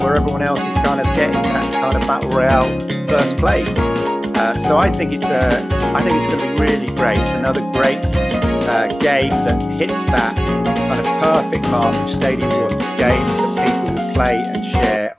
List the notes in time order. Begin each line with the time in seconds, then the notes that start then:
Already playing: F#3
0.00 G#1 C#4 D#4 G#4 F#5
0.16 A#3, kick, closed hi-hat
0.28 closed hi-hat
0.46 closed hi-hat
0.56 G#3 F#4 G#4 C#5, muted slap bass stroke, closed hi-hat
0.75 A#1 G#5, kick, closed hi-hat
0.85 G#3, snare, clap, closed hi-hat
1.04 G#1 F#4 G#4 C#5, kick, closed hi-hat
1.14 A#1 G#3 C#4 F4 A#4, muted clean electric guitar stroke, closed hi-hat
1.33 B1 A#3 G#4 A#4 C#5 F5, closed hi-hat
1.44 A#1 A#3 G#4 A#4 C#5, closed hi-hat
1.62 snare, closed hi-hat
1.72 G#4 A#4 C#5 G#5, muted clean electric guitar stroke, closed hi-hat
1.92 G#3, muted slap bass stroke, kick, closed hi-hat
2.02 G#3, muted slap bass stroke, snare, clap, closed hi-hat
2.21 C#2, closed hi-hat
2.30 C#2 F3 C#4 D#4 C5, muted clean electric guitar stroke, closed hi-hat
2.50 A#3 F4 C5 D#5, kick, closed hi-hat
2.61 snare, closed hi-hat
2.80 closed hi-hat
2.90 C#3 G#3, closed hi-hat
3.08 C#2 F4 C5 D#5, closed hi-hat
3.18 C#3 C4, snare, clap, closed hi-hat
3.38 C#2, kick, closed hi-hat
3.48 F4 C5 D#5, muted clean electric guitar stroke, kick, closed hi-hat
3.66 B1 G#3, closed hi-hat
3.76 A#1 G#3 A#3 C#4 F4 G#4 A#4 C#5, kick, closed hi-hat
3.96 snare, closed hi-hat
4.06 A#5, muted clean electric guitar stroke, closed hi-hat
4.24 G#3, muted slap bass stroke, closed hi-hat
4.35 G#3 G#5, muted slap bass stroke, snare, clap, closed hi-hat
4.54 G#1, closed hi-hat
4.64 G#1 F#3 C#4 D#4 G#4 F#5, muted clean electric guitar stroke, closed hi-hat
4.82 A#3, kick, closed hi-hat
4.94 closed hi-hat
5.12 closed hi-hat
5.22 G#3 F#4 G#4 C#5 F#5, muted slap bass stroke, closed hi-hat
5.41 A#1, kick, closed hi-hat
5.51 G#3, snare, clap, closed hi-hat
5.70 G#1 F#4 G#4 C#5, kick, closed hi-hat
5.80 A#1 G#3 C#4 F4 A#4 G#5, muted clean electric guitar stroke, closed hi-hat
5.99 B1 A#3 G#4 A#4 C#5, closed hi-hat
6.10 A#1 A#3 G#4 A#4 C#5 A#5, closed hi-hat
6.29 snare, closed hi-hat
6.39 G#4 A#4 C#5, muted clean electric guitar stroke, closed hi-hat
6.58 G#3 F5, muted slap bass stroke, kick, closed hi-hat
6.68 G#3, muted slap bass stroke, snare, clap, closed hi-hat
6.87 C#2, closed hi-hat
6.97 C#2 F3 C#4 D#4 C5 G#5, muted clean electric guitar stroke, closed hi-hat
7.15 A#3 F4 C5 D#5, kick, closed hi-hat
7.26 closed hi-hat
7.45 C2, closed hi-hat
7.55 G#3, closed hi-hat
7.74 A#1 F4 C5 D#5, closed hi-hat
7.84 G#3 F5, snare, clap, closed hi-hat
8.03 G#1, kick, closed hi-hat
8.13 C2 F4 C5 D#5, muted clean electric guitar stroke, kick, closed hi-hat
8.31 B1 A#3 D#5, closed hi-hat
8.42 A#1 G#3 A#3 C#4 F4 G#4 A#4 C#5, kick, closed hi-hat
8.61 snare, closed hi-hat
8.72 F5, muted clean electric guitar stroke, closed hi-hat
8.90 G#3, muted slap bass stroke, closed hi-hat
9.01 G#3, muted slap bass stroke, snare, clap, closed hi-hat
9.20 G#1, closed hi-hat
9.30 G#1 F#3 C#4 D#4 G#4 F#5, muted clean electric guitar stroke, open hi-hat
9.49 A#3, kick, closed hi-hat
9.60 closed hi-hat
9.79 closed hi-hat
9.89 G#3 F#4 G#4 C#5, muted slap bass stroke, closed hi-hat
10.07 A#1 G#5, kick, closed hi-hat
10.17 G#3, snare, clap, closed hi-hat
10.36 G#1 F#4 G#4 C#5, kick, closed hi-hat
10.46 A#1 F3 A#3 C#4 G#4, muted clean electric guitar stroke, closed hi-hat
10.65 B1 A#3 G#4 A#4 C#5 F5, closed hi-hat
10.76 A#1 A#3 G#4 A#4 C#5, snare, closed hi-hat
10.94 snare, closed hi-hat
11.05 G#4 A#4 C#5 G#5, muted clean electric guitar stroke, snare, closed hi-hat
11.24 G#3, muted slap bass stroke, snare, closed hi-hat
11.34 G#3, muted slap bass stroke, snare, closed hi-hat
11.53 C#2, closed hi-hat
11.63 G#1 F#3 C#4 D#4 G#4, muted clean electric guitar stroke, snare, open hi-hat
11.82 A#3 F#4 G#4 C#5, closed hi-hat
11.93 snare, closed hi-hat
12.11 F#1, closed hi-hat
12.21 A#1 G#3, snare, closed hi-hat
12.40 G#1 F#4 G#4 C#5, closed hi-hat
12.51 G#2 G#3 C#5, closed hi-hat
12.69 C#2, closed hi-hat
12.80 F#4 G#4 C#5, muted clean electric guitar stroke, snare, closed hi-hat
12.99 A1 A#3, snare, closed hi-hat
13.08 G#1 F#3 A#3 C4 F#4 G#4 A#4 C5, kick, closed hi-hat, crash
13.28 muted clean electric guitar stroke, snare, closed hi-hat
13.38 G#3 A#5, closed hi-hat
13.57 A#3 F#4 A#4 C5 F#5, muted slap bass stroke, closed hi-hat
13.67 C4, muted slap bass stroke, snare, clap, closed hi-hat
13.86 F#1, muted clean electric guitar stroke, closed hi-hat
13.97 F5, open hi-hat
14.15 F#1 C4, kick, closed hi-hat
14.25 F#5, closed hi-hat
14.44 closed hi-hat
14.55 G#3, muted slap bass stroke, closed hi-hat
14.73 A#1 F#4 A#4 C5 F#5, kick, closed hi-hat
14.83 snare, clap, closed hi-hat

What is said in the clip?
where everyone else is kind of getting that kind of battle royale first place. Uh, so I think it's a I think it's going to be really great. It's another great uh, game that hits that kind of perfect mark which Stadia wants. Games that people will play and share